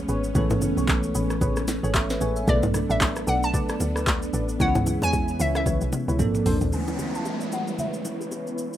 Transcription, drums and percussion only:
0.09 shaker
0.24 shaker
0.35 kick, low conga, shaker
0.50 mid tom, low bongo, shaker
0.62 low bongo, low conga, shaker
0.78 shaker
0.88 kick, clap, high bongo, shaker
1.03 shaker
1.15 shaker
1.30 cross-stick, shaker
1.41 kick, low conga, shaker
1.56 cross-stick, shaker
1.68 snare, low bongo, shaker
1.84 shaker
1.94 kick, clap, high bongo, shaker
2.10 snare, shaker
2.21 shaker
2.36 shaker
2.48 kick, low conga, shaker
2.63 mid tom, low bongo, shaker
2.74 cross-stick, low bongo, low conga, shaker
2.90 shaker
3.01 kick, clap, high bongo, shaker
3.16 cross-stick, shaker
3.27 shaker
3.43 shaker
3.54 kick, low conga, shaker
3.69 cross-stick, shaker
3.80 low bongo, shaker
3.96 cross-stick, shaker
4.07 kick, clap, high bongo, shaker
4.22 shaker
4.33 shaker
4.49 shaker
4.60 kick, low conga, shaker
4.75 mid tom, low bongo, shaker
4.86 low bongo, low conga, shaker
5.02 low bongo, shaker
5.13 kick, high bongo, shaker
5.28 shaker
5.40 shaker
5.55 cross-stick, shaker
5.66 kick, high tom, low conga, shaker
5.81 high tom, shaker
5.93 mid tom, low bongo, shaker
6.08 mid tom, shaker
6.19 kick, mid tom, high bongo, shaker
6.35 mid tom, shaker
6.46 floor tom, open hi-hat, shaker
6.61 floor tom, shaker
6.72 low conga, shaker
6.88 low bongo, shaker
6.99 high bongo, low conga, shaker
7.15 shaker
7.25 high bongo, shaker
7.41 shaker
7.52 shaker
7.68 shaker
7.79 low conga, shaker
7.94 shaker
8.05 low bongo, shaker
8.21 high bongo, shaker
8.31 high bongo, shaker
8.47 shaker
8.58 shaker
8.73 shaker

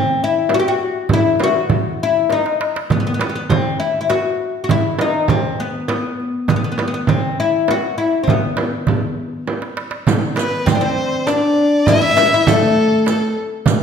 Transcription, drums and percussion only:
0.49 darbuka tek, frame drum
0.81 darbuka ka
1.09 darbuka dum, frame drum
1.40 darbuka tek, frame drum
1.70 frame drum, darbuka dum
2.00 darbuka ka
2.30 darbuka tek, frame drum
2.46 darbuka ka
2.61 darbuka tek
2.76 darbuka ka
2.90 frame drum, darbuka dum
3.19 darbuka tek, frame drum
3.49 frame drum, darbuka dum
4.10 darbuka tek, frame drum
4.40 darbuka ka
4.69 frame drum, darbuka dum
4.99 darbuka tek, frame drum
5.28 frame drum, darbuka dum
5.88 darbuka tek, frame drum
6.20 darbuka ka
6.48 frame drum, darbuka dum
6.78 darbuka tek, frame drum
7.07 frame drum, darbuka dum
7.68 darbuka tek, frame drum
7.98 darbuka ka
8.28 darbuka dum, frame drum
8.57 darbuka tek, frame drum
8.87 darbuka dum, frame drum
9.47 darbuka tek, frame drum
9.62 darbuka ka
9.77 darbuka tek
9.91 darbuka ka
10.07 riq, darbuka dum, frame drum
10.36 riq, darbuka tek, frame drum
10.67 riq, darbuka dum, frame drum
11.27 riq, darbuka tek, frame drum
11.87 riq, darbuka dum, frame drum
12.17 riq, darbuka tek, frame drum
12.47 riq, darbuka dum, frame drum
13.06 riq, darbuka tek, frame drum
13.66 riq, darbuka dum, frame drum

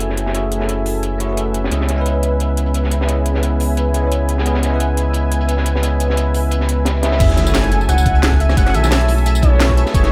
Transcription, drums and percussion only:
0.00 closed hi-hat
0.10 snare
0.17 closed hi-hat
0.26 snare
0.34 closed hi-hat
0.52 closed hi-hat
0.60 snare
0.69 closed hi-hat
0.86 closed hi-hat, open hi-hat
1.03 closed hi-hat
1.20 closed hi-hat
1.37 closed hi-hat
1.54 closed hi-hat
1.64 snare
1.71 closed hi-hat
1.81 snare
1.89 snare, closed hi-hat
2.06 closed hi-hat
2.23 closed hi-hat
2.40 closed hi-hat
2.57 closed hi-hat
2.66 closed hi-hat
2.74 closed hi-hat
2.84 snare
2.91 closed hi-hat
3.01 snare
3.09 closed hi-hat
3.25 closed hi-hat
3.35 snare
3.43 closed hi-hat
3.60 closed hi-hat, open hi-hat
3.77 closed hi-hat
3.94 closed hi-hat
4.12 closed hi-hat
4.29 closed hi-hat
4.38 snare
4.46 closed hi-hat
4.54 snare
4.63 snare, closed hi-hat
4.80 closed hi-hat
4.97 closed hi-hat
5.13 closed hi-hat
5.32 closed hi-hat
5.41 closed hi-hat
5.48 closed hi-hat
5.57 snare
5.66 closed hi-hat
5.75 snare
5.83 closed hi-hat
6.00 closed hi-hat
6.10 snare
6.17 closed hi-hat
6.34 closed hi-hat, open hi-hat
6.51 closed hi-hat
6.61 snare
6.69 closed hi-hat
6.85 snare, closed hi-hat
7.03 snare, closed hi-hat
7.12 snare, closed hi-hat
7.20 kick, closed hi-hat, crash, tambourine
7.29 snare, closed hi-hat, high bongo
7.37 snare, closed hi-hat, tambourine, high conga
7.47 tambourine
7.54 snare, closed hi-hat, tambourine
7.64 closed hi-hat, high bongo
7.72 closed hi-hat
7.81 tambourine
7.89 cross-stick, closed hi-hat, tambourine, high bongo
7.98 tambourine
8.06 kick, closed hi-hat, tambourine
8.15 closed hi-hat
8.23 snare, closed hi-hat, tambourine, high bongo
8.32 kick, snare
8.40 closed hi-hat
8.49 cross-stick, snare, tambourine, high bongo
8.57 kick, closed hi-hat, tambourine
8.66 cross-stick, snare, closed hi-hat
8.74 closed hi-hat, tambourine, high conga
8.83 snare, tambourine, high bongo
8.91 snare, closed hi-hat, tambourine
9.01 closed hi-hat
9.08 closed hi-hat, open hi-hat, high bongo
9.18 tambourine
9.26 closed hi-hat, tambourine
9.35 tambourine
9.42 kick, closed hi-hat, tambourine, high bongo
9.60 snare, closed hi-hat, tambourine
9.69 kick, cross-stick, high bongo
9.77 closed hi-hat
9.86 snare, tambourine
9.94 kick, closed hi-hat, tambourine
10.03 snare, closed hi-hat, high bongo

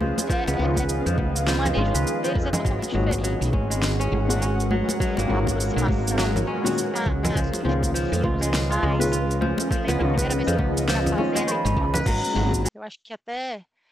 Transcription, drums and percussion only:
0.01 high conga
0.18 muted conga, cabasa
0.30 kick, cabasa
0.48 muted conga, cabasa
0.60 high conga
0.77 kick, muted conga, cabasa
0.89 cabasa
1.07 cabasa
1.18 kick, high conga
1.36 cabasa
1.47 snare, cabasa
1.66 low conga, cabasa
1.95 high conga, cabasa
2.07 cabasa
2.24 cabasa
2.35 kick
2.53 low conga, cabasa
2.65 kick, cabasa
2.82 muted conga, cabasa
3.11 kick, muted conga, cabasa
3.24 cabasa
3.42 cabasa
3.53 kick, high conga
3.72 cabasa
3.82 snare, cabasa
4.01 cabasa
4.30 cabasa
4.42 cabasa
4.60 cabasa
4.71 high conga
4.89 muted conga, cabasa
5.00 kick, cabasa
5.17 muted conga, cabasa
5.47 kick, muted conga, cabasa
5.60 cabasa
5.78 cabasa
5.88 kick, high conga
6.08 cabasa
6.18 snare, cabasa
6.36 low conga, cabasa
6.65 high conga, cabasa
6.78 cabasa
6.96 cabasa
7.06 kick
7.25 low conga, cabasa
7.35 kick, cabasa
7.53 muted conga, cabasa
7.82 kick, muted conga, cabasa
7.96 cabasa
8.13 cabasa
8.24 kick, high conga
8.43 cabasa
8.54 snare, cabasa
8.72 cabasa
9.01 cabasa
9.13 cabasa
9.31 cabasa
9.42 high conga
9.58 muted conga, cabasa
9.71 kick, cabasa
9.88 muted conga, cabasa
10.01 high conga
10.18 kick, muted conga, cabasa
10.31 cabasa
10.48 cabasa
10.58 kick, high conga
10.77 cabasa
10.88 snare, cabasa
11.06 low conga, cabasa
11.18 high conga
11.35 high conga, cabasa
11.48 cabasa
11.66 cabasa
11.77 kick
11.94 low conga, cabasa
12.06 kick, crash, cabasa
12.24 cabasa
12.53 kick, cabasa

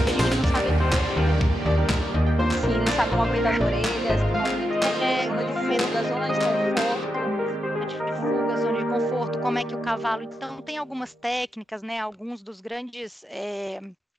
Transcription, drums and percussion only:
0.07 snare, closed hi-hat, shaker
0.19 snare, open hi-hat, shaker
0.32 snare, closed hi-hat, shaker
0.44 kick
0.56 clap
0.92 kick, snare, clap
1.41 kick
1.89 kick, snare, clap
2.51 clap
2.87 snare, clap
3.84 snare, clap
4.46 clap
4.82 snare, clap
5.79 snare, clap
6.41 clap
6.77 snare, clap

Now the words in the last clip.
Porque a gente não sabe a etologia. Sim, não sabe o movimento das orelhas, tem movimento, tem é, zona de movimento... fuga, zona de conforto de fuga, zona de conforto, como é que o cavalo. Então, tem algumas técnicas, né? Alguns dos grandes é,